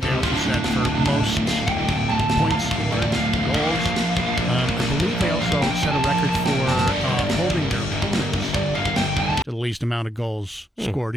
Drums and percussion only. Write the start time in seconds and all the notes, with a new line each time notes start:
0.03 kick, crash
0.23 kick, crash
0.43 crash
0.54 kick
0.64 snare, crash
0.85 kick, crash
1.05 kick, crash
1.27 crash
1.37 kick
1.47 snare, crash
1.68 kick, crash
1.89 kick, crash
2.09 crash
2.20 kick
2.29 snare, crash
2.51 kick, crash
2.71 kick, crash
2.92 crash
3.02 kick
3.12 snare, crash
3.33 kick, crash
3.54 kick, crash
3.75 crash
3.86 kick
3.96 snare, crash
4.17 kick, crash
4.38 kick, crash
4.58 crash
4.69 kick
4.80 snare, crash
5.00 kick, crash
5.21 kick, crash
5.42 crash
5.52 kick
5.62 snare, crash
5.83 kick, crash
6.04 kick, crash
6.25 crash
6.35 kick
6.45 snare, crash
6.67 snare
6.78 snare
6.87 kick, crash
7.09 crash
7.19 kick
7.29 snare, crash
7.50 kick, crash
7.71 kick, crash
7.92 crash
8.02 kick
8.13 snare, crash
8.33 kick, crash
8.54 kick, crash
8.75 crash
8.85 kick
8.96 snare, crash
9.17 kick, crash
9.37 kick, crash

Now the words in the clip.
They also set for most points scored, goals. Um, I believe they also set a record for uh, holding their opponents to the least amount of goals scored.